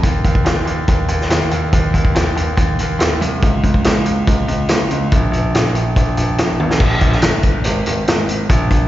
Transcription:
0.03 0.23 D#2 medium
0.03 kick medium
0.03 closed hi-hat medium
0.24 0.43 D#2 medium
0.24 kick medium
0.24 closed hi-hat soft
0.35 kick medium
0.45 0.64 D#2 medium
0.45 snare loud
0.45 closed hi-hat medium
0.65 0.86 D#2 medium
0.65 closed hi-hat soft
0.88 1.07 D#2 medium
0.88 kick medium
0.88 closed hi-hat medium
1.08 1.28 D#2 medium
1.08 closed hi-hat medium
1.21 snare soft
1.30 1.50 D#2 medium
1.30 snare loud
1.30 closed hi-hat medium
1.51 1.71 D#2 medium
1.51 closed hi-hat medium
1.73 1.93 D#2 medium
1.73 kick loud
1.73 closed hi-hat medium
1.94 2.13 D#2 medium
1.94 kick medium
1.94 closed hi-hat medium
2.05 kick medium
2.15 2.35 D#2 medium
2.15 snare loud
2.15 closed hi-hat medium
2.36 2.55 D#2 medium
2.36 closed hi-hat medium
2.57 2.77 D#2 medium
2.57 kick medium
2.57 closed hi-hat medium
2.79 2.97 D#2 medium
2.79 closed hi-hat medium
2.99 3.19 D#2 medium
2.99 snare loud
2.99 closed hi-hat medium
3.21 3.41 C2 medium
3.21 closed hi-hat medium
3.42 3.62 C#2 medium
3.42 kick loud
3.42 closed hi-hat medium
3.64 3.83 C#2 medium
3.64 kick medium
3.64 closed hi-hat medium
3.74 kick medium
3.84 4.04 C#2 medium
3.84 snare loud
3.84 closed hi-hat medium
4.06 4.26 C#2 medium
4.06 closed hi-hat medium
4.27 4.46 C#2 medium
4.27 kick loud
4.27 closed hi-hat medium
4.48 4.68 C#2 medium
4.48 closed hi-hat medium
4.68 4.90 C#2 medium
4.68 snare loud
4.68 closed hi-hat medium
4.91 5.11 C#2 medium
4.91 closed hi-hat medium
5.12 5.30 A#1 medium
5.12 kick loud
5.12 closed hi-hat medium
5.32 5.52 A#1 medium
5.32 closed hi-hat medium
5.55 5.74 A#1 medium
5.55 snare loud
5.55 closed hi-hat medium
5.75 5.95 A#1 medium
5.75 closed hi-hat medium
5.96 6.16 A#1 medium
5.96 kick medium
5.96 closed hi-hat medium
6.17 6.37 A#1 medium
6.17 closed hi-hat medium
6.38 6.58 A#1 medium
6.38 snare loud
6.38 closed hi-hat medium
6.60 6.79 A#1 medium
6.60 high tom medium
6.71 snare medium
6.80 6.96 A#1 medium
6.80 kick loud
6.80 crash loud
7.01 7.18 A#1 medium
7.01 kick medium
7.01 closed hi-hat medium
7.12 snare soft
7.22 7.55 G1 medium
7.22 snare loud
7.22 closed hi-hat loud
7.43 kick medium
7.43 closed hi-hat medium
7.64 7.81 G#1 medium
7.64 closed hi-hat medium
7.86 8.03 G#1 medium
7.86 closed hi-hat medium
8.07 8.40 G#1 medium
8.07 snare loud
8.07 closed hi-hat medium
8.29 closed hi-hat medium
8.49 8.65 A#1 loud
8.49 kick loud
8.49 closed hi-hat medium
8.70 8.86 A#1 medium
8.70 kick medium
8.70 closed hi-hat medium

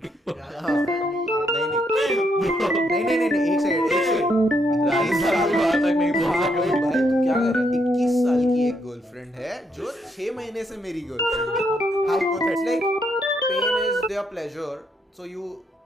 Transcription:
0.68 0.85 D4 medium
0.88 1.26 F4 medium
1.28 1.45 A4 medium
1.48 1.87 A#4 medium
1.89 2.06 A4 medium
2.10 2.48 G4 medium
2.49 2.66 F4 medium
2.70 2.88 E4 medium
2.90 3.08 F4 medium
3.10 3.28 E4 medium
3.31 3.69 D4 medium
3.71 3.88 E4 medium
3.91 4.30 F4 medium
4.30 4.48 A3 medium
4.51 4.90 D4 medium
4.92 5.09 F4 loud
5.12 5.30 E4 medium
5.32 5.50 F4 medium
5.53 5.71 E4 medium
5.73 6.12 D4 medium
6.14 6.31 E4 medium
6.34 6.73 F4 medium
6.73 6.91 D4 medium
6.94 7.33 C4 medium
7.35 7.52 A#3 medium
7.55 8.70 B3 medium
11.19 11.58 A#4 medium
11.59 11.76 A4 medium
11.80 12.19 G4 medium
12.21 12.38 F4 medium
12.41 12.79 E4 medium
12.81 12.98 G4 medium
13.02 13.19 A#4 medium
13.22 13.39 D5 loud
13.42 13.59 C5 medium
13.62 14.01 B4 medium
14.03 14.09 A4 medium

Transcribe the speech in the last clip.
नहीं नहीं नहीं। नहीं नहीं नहीं एक सेकंड एक सेकंड राजस्थान भी वहाँ तक नहीं पहुँचा हाँ, भाई भाई तू क्या कर रहा है? 21 साल की एक गर्लफ्रेंड है जो 6 महीने से मेरी girlfriend hypothetical like pain is there pleasure so you